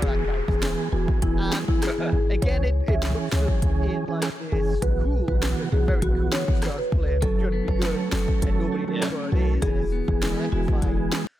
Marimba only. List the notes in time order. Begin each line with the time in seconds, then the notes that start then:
0.02 G#4
0.48 G#4
0.92 F#4
1.22 E4
1.68 E4
1.82 G#4
2.12 G#4
2.42 C#5
2.88 E5
3.32 C#5
4.52 G#4
4.82 B4
5.28 B4
5.72 G#4
6.02 F#4
6.32 C#5
6.78 B4
7.08 B4
7.22 A4
7.68 B4
8.12 A4
9.32 F#4
9.62 G#4
10.08 G#4
10.52 F#4
10.82 E4